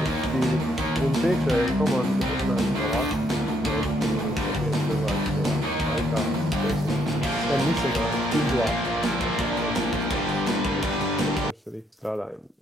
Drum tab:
CC |--------|--------|--------|--------|
HH |oooooooo|oooooooo|oooooooo|oooooooo|
SD |--o---o-|--o---o-|--o---o-|--o---o-|
BD |oo--oo--|oo--oo--|oo--oo--|oo--oo--|

CC |--------|xxxxxxxx|xxxxxxxx|xxxxxxxx|
HH |oooooo--|--------|--------|--------|
SD |--o---oo|--o---o-|--o---o-|--o---o-|
BD |oo--oo--|o--oo--o|o--oo--o|o--oo--o|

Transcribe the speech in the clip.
Respektīvi, mums iekšējā komanda, kad mēs runājam par to lapu, mērķis bija, ja mēs kaut vienu cilvēku šajā laikā spēsim. Skan misionāri, bet izglābt tā mājaslapa jau būs sasniegusi savu mērķi. Tāpēc mēs arī strādājam